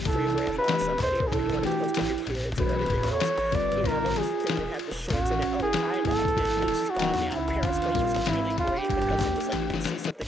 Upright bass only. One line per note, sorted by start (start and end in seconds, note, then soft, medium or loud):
0.06 0.33 C2 medium
1.00 1.28 B1 medium
1.32 1.60 B1 medium
2.26 2.54 A#1 medium
2.58 2.86 B1 medium
2.90 3.07 A1 medium
3.73 3.85 G#1 medium
3.85 4.12 A#1 loud
5.11 5.38 A1 loud
6.05 6.33 G#1 medium
6.37 6.65 G#1 medium
7.32 7.60 C#2 medium
7.63 7.91 D2 medium
7.95 8.13 A#1 loud
8.27 8.54 G#1 medium
8.90 9.17 G1 medium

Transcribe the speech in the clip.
for your grandma or somebody, or where you wanted to post up your kids or everything else. You know, what was the thing that had the shorts in it? Oh, I know. This is gone now. Periscope was really great because it was like you could see something